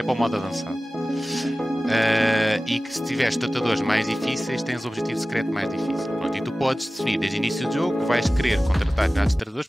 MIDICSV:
0, 0, Header, 1, 8, 480
1, 0, Start_track
1, 0, Key_signature, 4, "minor"
1, 0, Tempo, 504202
1, 176, Time_signature, 4, 2, 24, 8
1, 8944, End_track
2, 0, Start_track
2, 0, Title_t, "String machine"
2, 0, Program_c, 0, 50
2, 0, Note_on_c, 0, 80, 76
2, 7868, Note_off_c, 0, 80, 0
2, 8944, End_track
3, 0, Start_track
3, 0, Title_t, "Synth arpeggio sound"
3, 0, Program_c, 1, 84
3, 176, Note_on_c, 1, 59, 93
3, 208, Note_off_c, 1, 59, 0
3, 657, Note_on_c, 1, 61, 75
3, 688, Note_off_c, 1, 61, 0
3, 897, Note_on_c, 1, 64, 71
3, 975, Note_off_c, 1, 64, 0
3, 1036, Note_on_c, 1, 61, 71
3, 1074, Note_off_c, 1, 61, 0
3, 1275, Note_on_c, 1, 59, 74
3, 1313, Note_off_c, 1, 59, 0
3, 1375, Note_on_c, 1, 61, 74
3, 1428, Note_off_c, 1, 61, 0
3, 1515, Note_on_c, 1, 71, 99
3, 1538, Note_off_c, 1, 71, 0
3, 1617, Note_on_c, 1, 61, 70
3, 1648, Note_off_c, 1, 61, 0
3, 1756, Note_on_c, 1, 59, 72
3, 1778, Note_off_c, 1, 59, 0
3, 2096, Note_on_c, 1, 59, 97
3, 2128, Note_off_c, 1, 59, 0
3, 2576, Note_on_c, 1, 61, 80
3, 2608, Note_off_c, 1, 61, 0
3, 2816, Note_on_c, 1, 64, 74
3, 2895, Note_off_c, 1, 64, 0
3, 2955, Note_on_c, 1, 61, 73
3, 2993, Note_off_c, 1, 61, 0
3, 3195, Note_on_c, 1, 59, 71
3, 3233, Note_off_c, 1, 59, 0
3, 3296, Note_on_c, 1, 61, 73
3, 3349, Note_off_c, 1, 61, 0
3, 3434, Note_on_c, 1, 71, 94
3, 3458, Note_off_c, 1, 71, 0
3, 3536, Note_on_c, 1, 61, 72
3, 3568, Note_off_c, 1, 61, 0
3, 3674, Note_on_c, 1, 59, 69
3, 3698, Note_off_c, 1, 59, 0
3, 4016, Note_on_c, 1, 61, 96
3, 4047, Note_off_c, 1, 61, 0
3, 4496, Note_on_c, 1, 64, 82
3, 4528, Note_off_c, 1, 64, 0
3, 4735, Note_on_c, 1, 68, 71
3, 4814, Note_off_c, 1, 68, 0
3, 4875, Note_on_c, 1, 64, 68
3, 4913, Note_off_c, 1, 64, 0
3, 5115, Note_on_c, 1, 61, 70
3, 5153, Note_off_c, 1, 61, 0
3, 5216, Note_on_c, 1, 64, 74
3, 5269, Note_off_c, 1, 64, 0
3, 5355, Note_on_c, 1, 73, 92
3, 5378, Note_off_c, 1, 73, 0
3, 5456, Note_on_c, 1, 64, 75
3, 5488, Note_off_c, 1, 64, 0
3, 5595, Note_on_c, 1, 61, 76
3, 5618, Note_off_c, 1, 61, 0
3, 5936, Note_on_c, 1, 61, 96
3, 5968, Note_off_c, 1, 61, 0
3, 6417, Note_on_c, 1, 64, 81
3, 6448, Note_off_c, 1, 64, 0
3, 6657, Note_on_c, 1, 68, 73
3, 6735, Note_off_c, 1, 68, 0
3, 6795, Note_on_c, 1, 64, 71
3, 6834, Note_off_c, 1, 64, 0
3, 7036, Note_on_c, 1, 61, 70
3, 7074, Note_off_c, 1, 61, 0
3, 7137, Note_on_c, 1, 69, 76
3, 7215, Note_off_c, 1, 69, 0
3, 7276, Note_on_c, 1, 80, 72
3, 7314, Note_off_c, 1, 80, 0
3, 7377, Note_on_c, 1, 73, 73
3, 7455, Note_off_c, 1, 73, 0
3, 7515, Note_on_c, 1, 69, 75
3, 7553, Note_off_c, 1, 69, 0
3, 7756, Note_on_c, 1, 73, 96
3, 7794, Note_off_c, 1, 73, 0
3, 7857, Note_on_c, 1, 59, 101
3, 7888, Note_off_c, 1, 59, 0
3, 8336, Note_on_c, 1, 61, 83
3, 8368, Note_off_c, 1, 61, 0
3, 8576, Note_on_c, 1, 64, 77
3, 8655, Note_off_c, 1, 64, 0
3, 8716, Note_on_c, 1, 61, 78
3, 8754, Note_off_c, 1, 61, 0
3, 8944, End_track
4, 0, Start_track
4, 0, Title_t, "Tine electric piano"
4, 0, Program_c, 2, 4
4, 0, Note_on_c, 2, 52, 85
4, 0, Note_on_c, 2, 57, 76
4, 0, Note_on_c, 2, 61, 75
4, 0, Note_on_c, 2, 71, 91
4, 151, Note_off_c, 2, 52, 0
4, 152, Note_off_c, 2, 57, 0
4, 152, Note_off_c, 2, 61, 0
4, 153, Note_off_c, 2, 71, 0
4, 175, Note_on_c, 2, 52, 71
4, 176, Note_on_c, 2, 59, 68
4, 177, Note_on_c, 2, 61, 66
4, 177, Note_on_c, 2, 68, 79
4, 354, Note_off_c, 2, 52, 0
4, 354, Note_off_c, 2, 59, 0
4, 355, Note_off_c, 2, 61, 0
4, 355, Note_off_c, 2, 68, 0
4, 416, Note_on_c, 2, 52, 64
4, 416, Note_on_c, 2, 59, 59
4, 417, Note_on_c, 2, 61, 58
4, 417, Note_on_c, 2, 73, 70
4, 594, Note_off_c, 2, 52, 0
4, 595, Note_off_c, 2, 59, 0
4, 595, Note_off_c, 2, 61, 0
4, 595, Note_off_c, 2, 73, 0
4, 895, Note_on_c, 2, 52, 63
4, 896, Note_on_c, 2, 59, 63
4, 897, Note_on_c, 2, 61, 59
4, 898, Note_on_c, 2, 68, 71
4, 1481, Note_off_c, 2, 52, 0
4, 1482, Note_off_c, 2, 59, 0
4, 1482, Note_off_c, 2, 61, 0
4, 1483, Note_off_c, 2, 68, 0
4, 1514, Note_on_c, 2, 52, 81
4, 1515, Note_on_c, 2, 59, 75
4, 1516, Note_on_c, 2, 61, 72
4, 1516, Note_on_c, 2, 68, 86
4, 1722, Note_off_c, 2, 52, 0
4, 1722, Note_off_c, 2, 59, 0
4, 1722, Note_off_c, 2, 61, 0
4, 1723, Note_off_c, 2, 68, 0
4, 1755, Note_on_c, 2, 52, 78
4, 1755, Note_on_c, 2, 59, 70
4, 1756, Note_on_c, 2, 61, 71
4, 1756, Note_on_c, 2, 68, 88
4, 1832, Note_off_c, 2, 52, 0
4, 1832, Note_off_c, 2, 59, 0
4, 1832, Note_off_c, 2, 61, 0
4, 1833, Note_off_c, 2, 68, 0
4, 1856, Note_on_c, 2, 52, 80
4, 1857, Note_on_c, 2, 59, 68
4, 1857, Note_on_c, 2, 61, 69
4, 1858, Note_on_c, 2, 68, 82
4, 2072, Note_off_c, 2, 52, 0
4, 2072, Note_off_c, 2, 59, 0
4, 2072, Note_off_c, 2, 61, 0
4, 2073, Note_off_c, 2, 68, 0
4, 2096, Note_on_c, 2, 52, 73
4, 2096, Note_on_c, 2, 59, 65
4, 2096, Note_on_c, 2, 61, 66
4, 2097, Note_on_c, 2, 68, 82
4, 2274, Note_off_c, 2, 52, 0
4, 2274, Note_off_c, 2, 59, 0
4, 2275, Note_off_c, 2, 61, 0
4, 2275, Note_off_c, 2, 68, 0
4, 2336, Note_on_c, 2, 52, 62
4, 2336, Note_on_c, 2, 59, 60
4, 2337, Note_on_c, 2, 61, 58
4, 2337, Note_on_c, 2, 73, 72
4, 2514, Note_off_c, 2, 52, 0
4, 2515, Note_off_c, 2, 59, 0
4, 2515, Note_off_c, 2, 61, 0
4, 2515, Note_off_c, 2, 73, 0
4, 2815, Note_on_c, 2, 52, 67
4, 2816, Note_on_c, 2, 59, 61
4, 2817, Note_on_c, 2, 61, 63
4, 2819, Note_on_c, 2, 68, 75
4, 3401, Note_off_c, 2, 52, 0
4, 3402, Note_off_c, 2, 59, 0
4, 3402, Note_off_c, 2, 61, 0
4, 3403, Note_off_c, 2, 68, 0
4, 3434, Note_on_c, 2, 52, 81
4, 3435, Note_on_c, 2, 59, 76
4, 3435, Note_on_c, 2, 61, 73
4, 3436, Note_on_c, 2, 68, 85
4, 3641, Note_off_c, 2, 52, 0
4, 3642, Note_off_c, 2, 59, 0
4, 3642, Note_off_c, 2, 61, 0
4, 3642, Note_off_c, 2, 68, 0
4, 3674, Note_on_c, 2, 52, 78
4, 3675, Note_on_c, 2, 59, 68
4, 3675, Note_on_c, 2, 61, 73
4, 3676, Note_on_c, 2, 68, 84
4, 3752, Note_off_c, 2, 52, 0
4, 3752, Note_off_c, 2, 59, 0
4, 3752, Note_off_c, 2, 61, 0
4, 3752, Note_off_c, 2, 68, 0
4, 3776, Note_on_c, 2, 52, 75
4, 3777, Note_on_c, 2, 57, 72
4, 3777, Note_on_c, 2, 61, 68
4, 3777, Note_on_c, 2, 68, 88
4, 3992, Note_off_c, 2, 52, 0
4, 3992, Note_off_c, 2, 57, 0
4, 3992, Note_off_c, 2, 61, 0
4, 3993, Note_off_c, 2, 68, 0
4, 4015, Note_on_c, 2, 52, 73
4, 4016, Note_on_c, 2, 57, 67
4, 4016, Note_on_c, 2, 61, 66
4, 4017, Note_on_c, 2, 68, 80
4, 4194, Note_off_c, 2, 52, 0
4, 4194, Note_off_c, 2, 57, 0
4, 4195, Note_off_c, 2, 61, 0
4, 4195, Note_off_c, 2, 68, 0
4, 4256, Note_on_c, 2, 52, 65
4, 4256, Note_on_c, 2, 57, 60
4, 4257, Note_on_c, 2, 61, 59
4, 4257, Note_on_c, 2, 71, 71
4, 4434, Note_off_c, 2, 52, 0
4, 4435, Note_off_c, 2, 57, 0
4, 4435, Note_off_c, 2, 61, 0
4, 4435, Note_off_c, 2, 71, 0
4, 4734, Note_on_c, 2, 52, 68
4, 4735, Note_on_c, 2, 57, 64
4, 4737, Note_on_c, 2, 61, 62
4, 4738, Note_on_c, 2, 68, 77
4, 5321, Note_off_c, 2, 52, 0
4, 5321, Note_off_c, 2, 57, 0
4, 5322, Note_off_c, 2, 61, 0
4, 5323, Note_off_c, 2, 68, 0
4, 5354, Note_on_c, 2, 52, 77
4, 5354, Note_on_c, 2, 57, 77
4, 5355, Note_on_c, 2, 61, 78
4, 5356, Note_on_c, 2, 68, 86
4, 5561, Note_off_c, 2, 52, 0
4, 5562, Note_off_c, 2, 57, 0
4, 5562, Note_off_c, 2, 61, 0
4, 5562, Note_off_c, 2, 68, 0
4, 5594, Note_on_c, 2, 52, 78
4, 5595, Note_on_c, 2, 57, 73
4, 5595, Note_on_c, 2, 61, 72
4, 5596, Note_on_c, 2, 68, 85
4, 5672, Note_off_c, 2, 52, 0
4, 5672, Note_off_c, 2, 57, 0
4, 5672, Note_off_c, 2, 61, 0
4, 5672, Note_off_c, 2, 68, 0
4, 5696, Note_on_c, 2, 52, 79
4, 5696, Note_on_c, 2, 57, 74
4, 5696, Note_on_c, 2, 61, 72
4, 5697, Note_on_c, 2, 68, 86
4, 5912, Note_off_c, 2, 52, 0
4, 5912, Note_off_c, 2, 57, 0
4, 5912, Note_off_c, 2, 61, 0
4, 5912, Note_off_c, 2, 68, 0
4, 5935, Note_on_c, 2, 52, 75
4, 5936, Note_on_c, 2, 57, 70
4, 5936, Note_on_c, 2, 61, 68
4, 5937, Note_on_c, 2, 68, 84
4, 6114, Note_off_c, 2, 52, 0
4, 6115, Note_off_c, 2, 57, 0
4, 6115, Note_off_c, 2, 61, 0
4, 6115, Note_off_c, 2, 68, 0
4, 6175, Note_on_c, 2, 52, 65
4, 6176, Note_on_c, 2, 57, 61
4, 6177, Note_on_c, 2, 61, 61
4, 6178, Note_on_c, 2, 71, 74
4, 6354, Note_off_c, 2, 52, 0
4, 6355, Note_off_c, 2, 57, 0
4, 6355, Note_off_c, 2, 61, 0
4, 6355, Note_off_c, 2, 71, 0
4, 6655, Note_on_c, 2, 52, 67
4, 6656, Note_on_c, 2, 57, 61
4, 6657, Note_on_c, 2, 61, 66
4, 6658, Note_on_c, 2, 68, 76
4, 7241, Note_off_c, 2, 52, 0
4, 7242, Note_off_c, 2, 57, 0
4, 7242, Note_off_c, 2, 61, 0
4, 7243, Note_off_c, 2, 68, 0
4, 7274, Note_on_c, 2, 52, 78
4, 7275, Note_on_c, 2, 57, 75
4, 7276, Note_on_c, 2, 61, 73
4, 7276, Note_on_c, 2, 68, 88
4, 7481, Note_off_c, 2, 52, 0
4, 7482, Note_off_c, 2, 57, 0
4, 7482, Note_off_c, 2, 61, 0
4, 7482, Note_off_c, 2, 68, 0
4, 7515, Note_on_c, 2, 52, 84
4, 7516, Note_on_c, 2, 57, 73
4, 7516, Note_on_c, 2, 61, 70
4, 7517, Note_on_c, 2, 68, 87
4, 7592, Note_off_c, 2, 52, 0
4, 7592, Note_off_c, 2, 57, 0
4, 7593, Note_off_c, 2, 61, 0
4, 7593, Note_off_c, 2, 68, 0
4, 7616, Note_on_c, 2, 52, 81
4, 7616, Note_on_c, 2, 57, 73
4, 7617, Note_on_c, 2, 61, 70
4, 7618, Note_on_c, 2, 68, 89
4, 7832, Note_off_c, 2, 52, 0
4, 7832, Note_off_c, 2, 57, 0
4, 7832, Note_off_c, 2, 61, 0
4, 7833, Note_off_c, 2, 68, 0
4, 7856, Note_on_c, 2, 59, 71
4, 7857, Note_on_c, 2, 61, 71
4, 7857, Note_on_c, 2, 68, 90
4, 8034, Note_off_c, 2, 59, 0
4, 8035, Note_off_c, 2, 61, 0
4, 8035, Note_off_c, 2, 68, 0
4, 8095, Note_on_c, 2, 52, 74
4, 8095, Note_on_c, 2, 59, 65
4, 8096, Note_on_c, 2, 61, 66
4, 8097, Note_on_c, 2, 73, 78
4, 8274, Note_off_c, 2, 52, 0
4, 8274, Note_off_c, 2, 59, 0
4, 8274, Note_off_c, 2, 61, 0
4, 8275, Note_off_c, 2, 73, 0
4, 8574, Note_on_c, 2, 52, 72
4, 8575, Note_on_c, 2, 59, 70
4, 8576, Note_on_c, 2, 61, 69
4, 8577, Note_on_c, 2, 68, 80
4, 8944, Note_off_c, 2, 52, 0
4, 8944, Note_off_c, 2, 59, 0
4, 8944, Note_off_c, 2, 61, 0
4, 8944, Note_off_c, 2, 68, 0
4, 8944, End_track
5, 0, Start_track
5, 0, Title_t, "Sub bass"
5, 0, Program_c, 3, 38
5, 7857, Note_on_c, 3, 37, 95
5, 7961, Note_off_c, 3, 37, 0
5, 8097, Note_on_c, 3, 32, 78
5, 8201, Note_off_c, 3, 32, 0
5, 8237, Note_on_c, 3, 37, 91
5, 8660, Note_off_c, 3, 37, 0
5, 8716, Note_on_c, 3, 37, 92
5, 8944, Note_off_c, 3, 37, 0
5, 8944, End_track
6, 0, Start_track
6, 0, Title_t, "Impact"
6, 0, Program_c, 4, 103
6, 7856, Note_on_c, 4, 60, 76
6, 8944, Note_off_c, 4, 60, 0
6, 8944, End_track
7, 0, Start_track
7, 0, Title_t, "Swell"
7, 0, Program_c, 5, 103
7, 6896, Note_on_c, 5, 60, 69
7, 7856, Note_off_c, 5, 60, 0
7, 8944, End_track
8, 0, Start_track
8, 0, Title_t, "Drums"
8, 7857, Note_on_c, 9, 36, 123
8, 7857, Note_on_c, 9, 42, 70
8, 7857, Note_on_c, 9, 49, 101
8, 7859, Note_on_c, 9, 82, 43
8, 7952, Note_off_c, 9, 36, 0
8, 7953, Note_off_c, 9, 42, 0
8, 7953, Note_off_c, 9, 49, 0
8, 7955, Note_off_c, 9, 82, 0
8, 7999, Note_on_c, 9, 82, 22
8, 8094, Note_off_c, 9, 82, 0
8, 8097, Note_on_c, 9, 46, 98
8, 8099, Note_on_c, 9, 82, 73
8, 8192, Note_off_c, 9, 46, 0
8, 8194, Note_off_c, 9, 82, 0
8, 8236, Note_on_c, 9, 42, 52
8, 8238, Note_on_c, 9, 82, 30
8, 8331, Note_off_c, 9, 42, 0
8, 8331, Note_on_c, 9, 39, 126
8, 8333, Note_off_c, 9, 82, 0
8, 8336, Note_on_c, 9, 36, 120
8, 8337, Note_on_c, 9, 42, 68
8, 8338, Note_on_c, 9, 82, 46
8, 8426, Note_off_c, 9, 39, 0
8, 8432, Note_off_c, 9, 36, 0
8, 8432, Note_off_c, 9, 42, 0
8, 8434, Note_off_c, 9, 82, 0
8, 8477, Note_on_c, 9, 82, 24
8, 8572, Note_off_c, 9, 82, 0
8, 8576, Note_on_c, 9, 46, 86
8, 8578, Note_on_c, 9, 82, 78
8, 8671, Note_off_c, 9, 46, 0
8, 8673, Note_off_c, 9, 82, 0
8, 8715, Note_on_c, 9, 42, 54
8, 8717, Note_on_c, 9, 82, 34
8, 8811, Note_off_c, 9, 42, 0
8, 8813, Note_off_c, 9, 82, 0
8, 8816, Note_on_c, 9, 36, 118
8, 8816, Note_on_c, 9, 42, 71
8, 8818, Note_on_c, 9, 82, 45
8, 8911, Note_off_c, 9, 36, 0
8, 8911, Note_off_c, 9, 42, 0
8, 8913, Note_off_c, 9, 82, 0
8, 8944, End_track
0, 0, End_of_file